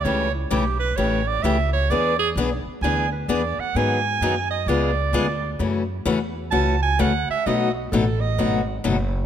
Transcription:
X:1
M:4/4
L:1/8
Q:"Swing" 1/4=130
K:Emix
V:1 name="Clarinet"
c E =G B c d e c | d G z2 g B d f | g3 ^d =d4 | z4 a g f e |
^d F A d2 z3 |]
V:2 name="Steel-string acoustic guitar"
[C,E,A,C=G] z [C,E,A,CG] z [C,E,A,CG] z [C,E,A,CG] z | [E,B,DG] z [E,B,DG] z [E,B,DG] z [E,B,DG] z | [^D,F,B,^DG] z [D,F,B,DG] z [C,G,B,^EG] z [C,G,B,EG] z | [C,E,A,CF] z [C,E,A,CF] z [C,E,A,CF] z [C,E,A,CF] z |
[B,,F,A,^DF] z [B,,F,A,DF] z [B,,F,A,DF] z [B,,F,A,DF] z |]
V:3 name="Upright bass" clef=bass
C,,2 B,,,2 A,,,2 C,,2 | E,,2 B,,, z D,,2 E,, z | G,,2 F,,2 C,,2 D,,2 | F,,2 E,,2 C,,2 D,, z |
B,,,2 A,,,2 G,,,2 F,,,2 |]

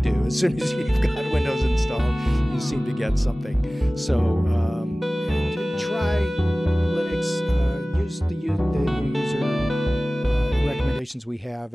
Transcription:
X:1
M:4/4
L:1/16
Q:"Swing 16ths" 1/4=109
K:Bphr
V:1 name="Alto saxophone"
z4 B2 A2 A6 F2- | F4 z12 | z4 B2 A2 B8 | B12 z4 |
F2 A2 d2 B4 B2 A2 B2 |]
V:2 name="Tine electric piano"
z16 | z8 z2 [DB] A2 [A,F]2 z | z16 | z16 |
z16 |]
V:3 name="Tine electric piano"
[D,A,B,F]8 z6 [D,A,B,F]2 | [^C,D,A,B,E]8 z6 [E,G,DF]2- | [E,G,DF]6 z8 [E,G,DF]2 | [E,G,DF]8 z6 [E,G,DF]2 |
[D,A,B,EF]4 [D,A,B,E]8 z4 |]
V:4 name="Analog synth bass" clef=bass
B,,,2 z A,,, z2 A,,,2 z D,, z B,,, A,,, z C,, z | B,,,2 z F,,, z2 F,,,2 z A,,, z B,,, z D,, E,, =F,, | E,,2 z D,, z2 D,,2 z G,, z E,, D,, z =F,, z | E,,2 z B,,, z2 B,,,2 z D,, z E,, z G,, ^C,, =C,, |
B,,,2 z A,,, z A,,, z B,,, z2 A,,,2 B,,, z C,, z |]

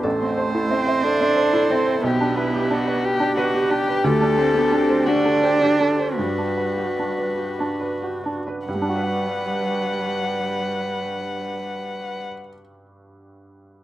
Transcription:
X:1
M:6/8
L:1/16
Q:3/8=52
K:G
V:1 name="Harp"
[EA] c a A e e A e c A e c | z B b2 d d2 d B2 d B | D2 c D A A D A G D A G | G B f G d d G d B G d B- |
B12- | B12 |]
V:2 name="Viola"
c12 | G12- | G12 | F8- F2 z2 |
B12- | B12 |]
V:3 name="Violin"
z6 A6 | G2 E2 F2 G2 F2 G2 | A6 F2 G2 A2 | B8- B z3 |
f12- | f12 |]
V:4 name="Felt piano"
A,,, C c E C c2 C c E C c | B,,, D B G D B2 D B G D B | D,, D c G D c2 D c G D c | G,, D B F D B2 D B F D B |
[G,,G,DFBf]12- | [G,,G,DFBf]12 |]
V:5 name="Cello"
A,4 C2 D4 C2 | B,8- B,2 z2 | A,2 C B, C2 D6 | G,6 z6 |
G,12- | G,12 |]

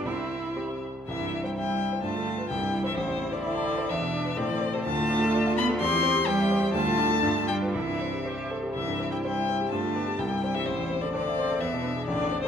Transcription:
X:1
M:2/4
L:1/16
Q:1/4=127
K:C
V:1 name="Violin"
e6 z2 | e3 g g4 | a4 g3 e | c3 d d4 |
e4 d3 c | a6 b2 | c'4 g4 | a6 g2 |
e6 z2 | e3 g g4 | a4 g3 e | c3 d d4 |
e4 d3 c |]
V:2 name="Grand piano"
C,,4 [CEG]4 | C,, G,, E c e g e c | G,, D, F B C,, G,, E c | A,,, E,, E c e a e c |
E,, B,, D B A,, E, C A | D,, A,, D A d f d A | E,, E, C G c e c G | D,, A,, D A G,, D, D B |
C,, G,, C G c e c G | C,, G,, C G c e c G | G,, D, B, G C,, G,, C G | A,,, E,, C A c e c A |
E,, B,, D ^G A,,, E,, C A |]
V:3 name="Viola"
E6 z2 | E4 E4 | F4 E4 | E8 |
D4 C4 | F8 | G4 G4 | F4 F4 |
E4 G2 A2 | E8 | F2 D2 E4 | E4 D2 C2 |
B,2 B,2 D4 |]
V:4 name="Cello" clef=bass
C4 z4 | E,3 G, G,4 | A,4 G,3 E, | C,3 D, D,4 |
E,4 D,3 C, | A,6 B,2 | C4 G,4 | A,6 G,2 |
E,6 z2 | E,3 G, G,4 | A,4 G,3 E, | C,3 D, D,4 |
E,4 D,3 C, |]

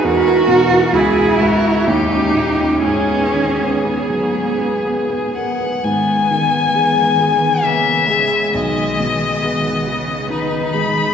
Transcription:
X:1
M:3/4
L:1/16
Q:1/4=66
K:G#m
V:1 name="Violin"
B2 A2 G2 A2 =G4 | G8- G2 f2 | g8 e4 | d8 B2 b2 |]
V:2 name="Viola"
A4 G2 F2 =G4 | G12 | B,2 B,6 A,2 G,2 | G,4 B,4 D4 |]
V:3 name="Grand piano" clef=bass
E,, E B,, E C,, E G,, E D,, C A,, C | G,, B, D, B, G, F, G, B B, B A B | G,,2 D,2 G,2 G2 B,2 G,2 | B,,,2 B,,2 G,2 G2 D2 G,2 |]
V:4 name="Cello" clef=bass
F4 E4 D4 | C4 B,6 z2 | D,4 E,2 D,2 C,4 | D,4 D,2 C,2 D,4 |]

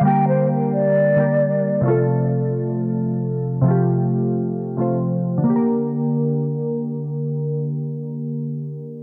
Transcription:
X:1
M:4/4
L:1/8
Q:1/4=133
K:Gm
V:1 name="Flute"
g c z d4- d | z8 | z8 | z8 |
z8 |]
V:2 name="Synth keys"
[D,G,B,GB]4- [D,G,B,GB] [D,G,B,GB]3 | [C,F,A,FA]8 | [C,F,A,FG]4- [C,F,A,FG] [C,F,A,Fc]3 | [D,B,GB]8- |
[D,B,GB]8 |]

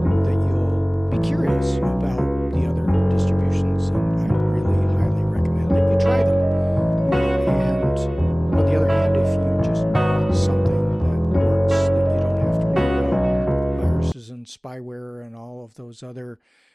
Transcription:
X:1
M:4/4
L:1/16
Q:"Swing 16ths" 1/4=85
K:F#dor
V:1 name="Vibraphone"
z16 | z16 | c4 d3 c3 d3 z3 | c4 d3 c3 B3 z3 |
c4 d3 c3 d3 z3 |]
V:2 name="Tine electric piano"
[F,CEA]8 [C,CFB]8 | [F,CEA]8 [G,DFB]8 | [F,CEA]8 [C,CFB]8 | [F,CEA]8 [G,DFB]8 |
[F,CEA]8 [C,CFB]8 |]
V:3 name="Horn section"
z16 | z16 | z2 [A,CE] z4 z [B,CF]2 z6 | z2 [A,CE] z4 z [B,DF]2 z6 |
z2 [A,CE] z4 z [B,CF]2 z6 |]
V:4 name="Grand piano" clef=bass
F,,,6 A,,,2 C,,2 B,,,2 C,,2 E,,,2 | F,,,6 A,,,2 G,,,2 F,,,2 G,,,2 E,,,2 | F,,,6 A,,,2 C,,2 B,,,2 C,,2 E,,,2 | F,,,6 A,,,2 G,,,2 F,,,2 G,,,2 E,,,2 |
F,,,6 A,,,2 C,,2 B,,,2 C,,2 E,,,2 |]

